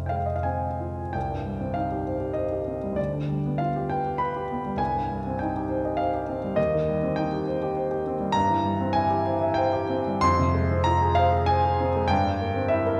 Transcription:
grand piano
Already playing: F2 C3 C4 F5
0.06 F5 G5
0.11 G#3
0.16 F5
0.26 D#5
0.36 F5
0.43 C4 G#5
0.80 F4
1.13 C2 G5
1.31 G2
1.46 G3
1.61 C4
1.74 D#4 F5
1.92 G4
2.06 C5
2.20 G4
2.33 C5 D#5
2.52 G4
2.68 C4
2.83 G3
2.92 D2
2.96 D5
3.13 D3
3.29 G3
3.46 B3
3.58 F4 F5
3.76 G4
3.90 B4 G5
4.07 G4
4.18 B4 B5
4.37 G4
4.52 B3
4.66 G3
4.77 C2 G#5
4.95 G2
5.12 G3
5.27 C4
5.39 D#4 G5
5.56 G4
5.70 C5
5.85 D#5
5.97 C5 F5
6.14 G4
6.29 C4
6.44 G3
6.55 D#2 D#5
6.74 D#3
6.89 G3
7.03 C4
7.16 D#4 G5
7.33 G4
7.47 C5
7.63 G4
7.77 C5
7.91 G4
8.07 C4
8.20 G3
8.32 G2 A#5
8.50 E3
8.65 G3
8.81 C4
8.93 E4 G#5
9.10 G4
9.25 C5
9.41 E5
9.54 C5 G5
9.73 G4
9.90 C4
10.07 G3
10.21 F2 C6
10.39 C3
10.54 G#3
10.71 C4
10.84 F4 A#5
11.01 G#4
11.15 C5 F5
11.33 G#4
11.46 C5 G#5
11.65 G#4
11.80 C4
11.96 G#3
12.08 G2 G5
12.25 G3
12.41 A#3
12.56 C4
12.68 E4 E5
12.86 A#4

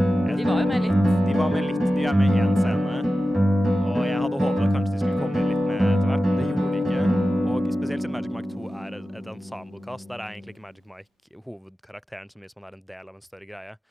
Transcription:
nylon-string guitar
Already playing: G2 F#3 B3 D4
0.27 D3
0.44 F#3 B3 D4
0.72 F#3 B3 D4
0.89 G2
1.04 F#3 B3 D4
1.34 F#3 B3 D4
1.51 D3
1.80 F#3 B3 D4
2.12 G2
2.28 F#3 B3 D4
2.55 F#3 B3 D4
2.73 D3
3.03 F#3 B3 D4
3.35 G2
3.64 F#3 B3 D4
3.95 D3 F#3 B3 D4
4.39 F#3 B3 D4
4.57 G2
5.01 F#3 B3 D4
5.18 D3
5.34 F#3 B3 D4
5.79 G2 F#3 B3 D4
6.24 F#3 B3 D4
6.40 D3
6.56 F#3 B3 D4
6.85 F#3 B3 D4
6.98 G2
7.04 F#3
7.09 B3
7.13 D4

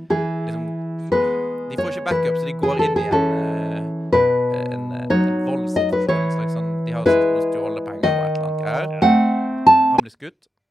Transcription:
nylon-string guitar
0.10 E3 G#4
1.12 G#3 B3 B4
1.78 C#5
2.11 E3 B4
2.63 G#4
2.79 A4
2.96 G#4
3.11 E3 C#4 A4
4.13 B2 B4
5.10 F#3 D#4 C#5
5.76 D#5
5.93 B4
6.08 E3 C#5
7.06 G#3 E4 B4
8.03 D#3 D#5
9.02 A3 C4 F#5
9.67 A5

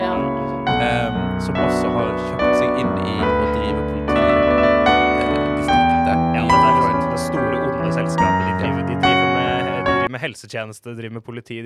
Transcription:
grand piano
Already playing: C#2 C#3 A#3 E4 F#4 C#5 E5
0.16 C#3
0.67 B1 F#5
1.15 F#2
1.55 B3 D4 F#4 E5
1.99 B3
2.39 B3 D4 F#4 D5
2.84 F#2
3.19 D2
3.23 B4
3.68 D3
4.08 B3 D4 F#4 D5
4.16 E5
4.22 D5
4.29 E5
4.36 D5
4.43 E5
4.47 B3 D5
4.58 E5
4.63 D5
4.86 B3 D4 F#4 F#5
5.29 D3
5.68 E2 G5
6.12 E3
6.50 C#4 G4 B5
6.93 C#4
7.36 C#4 G4
7.80 E3
8.18 F#2 A#5
8.63 C#3
9.03 C#4 F#4 F#5
9.47 C#4
9.86 C#4 F#4 C#5

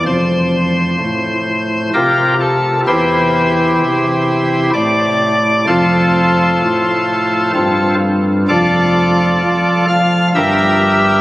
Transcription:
pipe organ
0.05 F1 F2 C5
0.99 A2
1.94 C3 F4 G4 A#4
2.40 A4
2.87 E2 E3 E4 G4 C5
3.81 C3
4.73 A2 D5
5.67 F1 F2 F4 A4 C5
6.60 A2
7.54 G2 C4 F4 A4
8.48 F1 F2 F4 A4 D5
9.41 F3
9.88 F5
10.35 G1 G2 G4 A#4 E5

